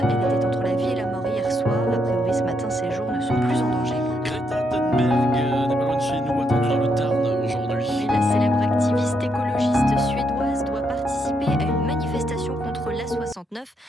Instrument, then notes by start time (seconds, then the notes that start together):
grand piano
0.03 A#2 F#5
0.23 C#4 C#5
0.43 F#5
0.64 C#4 C#5
0.83 F#4
1.04 F#5
1.24 C#5
1.45 C#4 F#5
1.65 A#2 C#5
1.87 A#3 F#5
2.08 C#5
2.29 C#4 F#5
2.50 C#5
2.69 F#5
2.89 C#5
3.09 C#4 F#5
3.30 B2 F#5
3.50 D#4 D#5
3.70 F#5
3.91 D#4 D#5
4.10 F#4
4.32 F#5
4.51 D#5
4.71 D#4 F#5
4.92 B2 F5
5.11 C#4 G#5
5.32 F5
5.52 C#4 G#5
5.70 C#5
5.89 G#5
6.09 F5
6.29 C#4 G#5
6.50 A#2 F#5
6.70 C#4 C#5
6.91 F#5
7.10 C#4 C#5
7.30 F#4
7.50 F#5
7.69 C#5
7.89 C#4 F#5
8.09 G#2 G#5
8.30 B3 D#5
8.51 G#5
8.71 B3 D#5
8.92 B4
9.13 D#5
9.34 G#5
9.55 B3 D#5
9.74 C#2 G#5
9.96 C#4 F5
10.18 G#5
10.40 C#4 F5
10.60 C#5
10.84 F5
11.05 G#5
11.25 C#4 F5
11.47 D#2 F#5
11.68 A#3 A#4
11.89 F#5
12.12 A#3 A#4
12.36 F#4
12.61 F#5
12.86 A#4
13.10 A#3 F#5